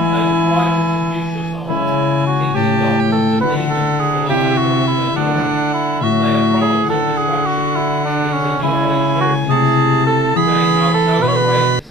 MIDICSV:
0, 0, Header, 1, 5, 480
1, 0, Start_track
1, 0, Tempo, 583658
1, 1387, Time_signature, 6, 3, 24, 8
1, 3297, Tempo, 576369
1, 9779, End_track
2, 0, Start_track
2, 0, Title_t, "Violin"
2, 0, Program_c, 0, 40
2, 0, Note_on_c, 0, 80, 61
2, 1196, Note_off_c, 0, 80, 0
2, 1388, Note_on_c, 0, 80, 51
2, 2107, Note_on_c, 0, 81, 48
2, 2119, Note_off_c, 0, 80, 0
2, 2464, Note_on_c, 0, 79, 49
2, 2476, Note_off_c, 0, 81, 0
2, 2818, Note_off_c, 0, 79, 0
2, 2823, Note_on_c, 0, 78, 52
2, 3524, Note_off_c, 0, 78, 0
2, 3537, Note_on_c, 0, 76, 54
2, 4259, Note_on_c, 0, 78, 54
2, 4272, Note_off_c, 0, 76, 0
2, 4979, Note_off_c, 0, 78, 0
2, 4985, Note_on_c, 0, 76, 52
2, 5688, Note_off_c, 0, 76, 0
2, 5700, Note_on_c, 0, 78, 57
2, 7111, Note_off_c, 0, 78, 0
2, 7142, Note_on_c, 0, 80, 59
2, 7867, Note_on_c, 0, 81, 57
2, 7880, Note_off_c, 0, 80, 0
2, 8589, Note_on_c, 0, 83, 61
2, 8601, Note_off_c, 0, 81, 0
2, 9295, Note_off_c, 0, 83, 0
2, 9300, Note_on_c, 0, 83, 58
2, 9779, Note_off_c, 0, 83, 0
2, 9779, End_track
3, 0, Start_track
3, 0, Title_t, "Cor anglais"
3, 0, Program_c, 1, 69
3, 0, Note_on_c, 1, 64, 78
3, 1152, Note_off_c, 1, 64, 0
3, 1390, Note_on_c, 1, 64, 67
3, 1832, Note_off_c, 1, 64, 0
3, 1863, Note_on_c, 1, 66, 68
3, 2098, Note_on_c, 1, 67, 70
3, 2110, Note_off_c, 1, 66, 0
3, 2565, Note_off_c, 1, 67, 0
3, 2570, Note_on_c, 1, 69, 67
3, 2799, Note_off_c, 1, 69, 0
3, 2804, Note_on_c, 1, 71, 74
3, 2915, Note_off_c, 1, 71, 0
3, 3043, Note_on_c, 1, 69, 70
3, 3292, Note_on_c, 1, 68, 74
3, 3304, Note_off_c, 1, 69, 0
3, 3532, Note_off_c, 1, 68, 0
3, 3537, Note_on_c, 1, 67, 68
3, 3772, Note_on_c, 1, 66, 67
3, 3784, Note_off_c, 1, 67, 0
3, 4012, Note_off_c, 1, 66, 0
3, 4017, Note_on_c, 1, 64, 67
3, 4251, Note_off_c, 1, 64, 0
3, 4256, Note_on_c, 1, 62, 72
3, 4728, Note_off_c, 1, 62, 0
3, 4739, Note_on_c, 1, 64, 67
3, 4982, Note_on_c, 1, 66, 73
3, 4994, Note_off_c, 1, 64, 0
3, 5460, Note_off_c, 1, 66, 0
3, 5465, Note_on_c, 1, 68, 77
3, 5697, Note_off_c, 1, 68, 0
3, 5702, Note_on_c, 1, 69, 78
3, 5936, Note_on_c, 1, 68, 75
3, 5949, Note_off_c, 1, 69, 0
3, 6173, Note_on_c, 1, 66, 74
3, 6186, Note_off_c, 1, 68, 0
3, 6416, Note_on_c, 1, 64, 74
3, 6428, Note_off_c, 1, 66, 0
3, 6658, Note_off_c, 1, 64, 0
3, 6661, Note_on_c, 1, 62, 68
3, 6895, Note_on_c, 1, 61, 69
3, 6908, Note_off_c, 1, 62, 0
3, 7137, Note_off_c, 1, 61, 0
3, 7143, Note_on_c, 1, 64, 83
3, 7612, Note_off_c, 1, 64, 0
3, 7626, Note_on_c, 1, 66, 81
3, 7732, Note_off_c, 1, 66, 0
3, 7866, Note_on_c, 1, 68, 84
3, 8331, Note_off_c, 1, 68, 0
3, 8340, Note_on_c, 1, 69, 80
3, 8574, Note_off_c, 1, 69, 0
3, 8585, Note_on_c, 1, 68, 89
3, 9052, Note_off_c, 1, 68, 0
3, 9069, Note_on_c, 1, 69, 85
3, 9305, Note_on_c, 1, 71, 85
3, 9318, Note_off_c, 1, 69, 0
3, 9354, Note_on_c, 1, 73, 71
3, 9367, Note_off_c, 1, 71, 0
3, 9420, Note_on_c, 1, 71, 84
3, 9432, Note_off_c, 1, 73, 0
3, 9777, Note_off_c, 1, 71, 0
3, 9779, End_track
4, 0, Start_track
4, 0, Title_t, "Harp"
4, 0, Program_c, 2, 46
4, 0, Note_on_c, 2, 52, 50
4, 0, Note_on_c, 2, 56, 44
4, 0, Note_on_c, 2, 59, 45
4, 0, Note_on_c, 2, 64, 41
4, 1376, Note_off_c, 2, 56, 0
4, 1384, Note_on_c, 2, 49, 43
4, 1387, Note_on_c, 2, 56, 40
4, 1388, Note_off_c, 2, 64, 0
4, 1391, Note_on_c, 2, 61, 39
4, 1396, Note_off_c, 2, 59, 0
4, 1398, Note_on_c, 2, 64, 36
4, 1407, Note_off_c, 2, 52, 0
4, 2099, Note_off_c, 2, 61, 0
4, 2103, Note_on_c, 2, 45, 44
4, 2104, Note_off_c, 2, 64, 0
4, 2106, Note_on_c, 2, 57, 36
4, 2109, Note_on_c, 2, 61, 39
4, 2114, Note_on_c, 2, 64, 39
4, 2120, Note_off_c, 2, 49, 0
4, 2120, Note_off_c, 2, 56, 0
4, 2805, Note_off_c, 2, 57, 0
4, 2815, Note_on_c, 2, 50, 43
4, 2817, Note_on_c, 2, 57, 38
4, 2819, Note_on_c, 2, 62, 37
4, 2825, Note_on_c, 2, 66, 38
4, 2839, Note_off_c, 2, 45, 0
4, 2841, Note_off_c, 2, 61, 0
4, 2844, Note_off_c, 2, 64, 0
4, 3536, Note_on_c, 2, 48, 46
4, 3541, Note_on_c, 2, 60, 39
4, 3544, Note_on_c, 2, 64, 40
4, 3548, Note_on_c, 2, 67, 42
4, 3554, Note_off_c, 2, 57, 0
4, 3555, Note_off_c, 2, 50, 0
4, 3556, Note_off_c, 2, 62, 0
4, 3559, Note_off_c, 2, 66, 0
4, 4258, Note_on_c, 2, 50, 40
4, 4264, Note_on_c, 2, 57, 38
4, 4266, Note_on_c, 2, 62, 37
4, 4270, Note_on_c, 2, 66, 40
4, 4278, Note_off_c, 2, 48, 0
4, 4278, Note_off_c, 2, 60, 0
4, 4281, Note_off_c, 2, 64, 0
4, 4283, Note_off_c, 2, 67, 0
4, 4970, Note_off_c, 2, 57, 0
4, 4980, Note_on_c, 2, 45, 47
4, 4981, Note_on_c, 2, 57, 43
4, 4984, Note_on_c, 2, 61, 39
4, 4990, Note_on_c, 2, 64, 39
4, 4999, Note_off_c, 2, 50, 0
4, 5002, Note_off_c, 2, 62, 0
4, 5004, Note_off_c, 2, 66, 0
4, 5698, Note_on_c, 2, 50, 43
4, 5720, Note_off_c, 2, 45, 0
4, 5721, Note_off_c, 2, 61, 0
4, 5724, Note_off_c, 2, 64, 0
4, 6423, Note_on_c, 2, 62, 42
4, 6428, Note_on_c, 2, 66, 51
4, 7139, Note_on_c, 2, 49, 47
4, 7144, Note_on_c, 2, 56, 43
4, 7148, Note_on_c, 2, 64, 42
4, 7158, Note_off_c, 2, 50, 0
4, 7159, Note_off_c, 2, 57, 0
4, 7161, Note_off_c, 2, 62, 0
4, 7164, Note_off_c, 2, 66, 0
4, 7856, Note_off_c, 2, 64, 0
4, 7857, Note_on_c, 2, 48, 50
4, 7863, Note_on_c, 2, 57, 45
4, 7866, Note_on_c, 2, 64, 47
4, 7879, Note_off_c, 2, 49, 0
4, 7879, Note_off_c, 2, 56, 0
4, 8576, Note_off_c, 2, 64, 0
4, 8580, Note_on_c, 2, 52, 48
4, 8582, Note_on_c, 2, 59, 45
4, 8586, Note_on_c, 2, 64, 44
4, 8597, Note_off_c, 2, 48, 0
4, 8597, Note_off_c, 2, 57, 0
4, 9292, Note_off_c, 2, 59, 0
4, 9302, Note_on_c, 2, 47, 50
4, 9303, Note_on_c, 2, 59, 44
4, 9310, Note_on_c, 2, 62, 46
4, 9315, Note_on_c, 2, 66, 46
4, 9319, Note_off_c, 2, 52, 0
4, 9321, Note_off_c, 2, 64, 0
4, 9779, Note_off_c, 2, 47, 0
4, 9779, Note_off_c, 2, 59, 0
4, 9779, Note_off_c, 2, 62, 0
4, 9779, Note_off_c, 2, 66, 0
4, 9779, End_track
5, 0, Start_track
5, 0, Title_t, "Cello"
5, 0, Program_c, 3, 42
5, 0, Note_on_c, 3, 52, 59
5, 1198, Note_off_c, 3, 52, 0
5, 1386, Note_on_c, 3, 49, 56
5, 2068, Note_off_c, 3, 49, 0
5, 2102, Note_on_c, 3, 45, 55
5, 2820, Note_on_c, 3, 50, 52
5, 2832, Note_off_c, 3, 45, 0
5, 3537, Note_on_c, 3, 48, 56
5, 3550, Note_off_c, 3, 50, 0
5, 4254, Note_off_c, 3, 48, 0
5, 4259, Note_on_c, 3, 50, 58
5, 4977, Note_on_c, 3, 45, 56
5, 4989, Note_off_c, 3, 50, 0
5, 5689, Note_off_c, 3, 45, 0
5, 5694, Note_on_c, 3, 50, 61
5, 7108, Note_off_c, 3, 50, 0
5, 7137, Note_on_c, 3, 49, 66
5, 7843, Note_off_c, 3, 49, 0
5, 7857, Note_on_c, 3, 48, 64
5, 8578, Note_on_c, 3, 52, 61
5, 8590, Note_off_c, 3, 48, 0
5, 9293, Note_off_c, 3, 52, 0
5, 9298, Note_on_c, 3, 47, 64
5, 9779, Note_off_c, 3, 47, 0
5, 9779, End_track
0, 0, End_of_file